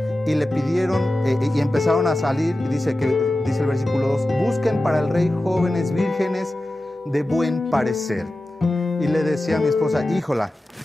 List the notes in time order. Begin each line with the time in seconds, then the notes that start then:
Already playing: A2 C5
0.09 G4
0.51 C4 G4
0.92 A2 B4
1.76 A4
2.18 G4
2.60 C4
3.01 A4
3.45 A2 C4 G4
3.86 C5
4.29 G4
4.71 D3
5.14 E3
5.56 F3 A4
5.98 G3 B4
7.29 B3
7.74 A3
8.17 G3
8.61 F3 C5
9.06 G4
9.49 A3 A4
9.93 D3 G4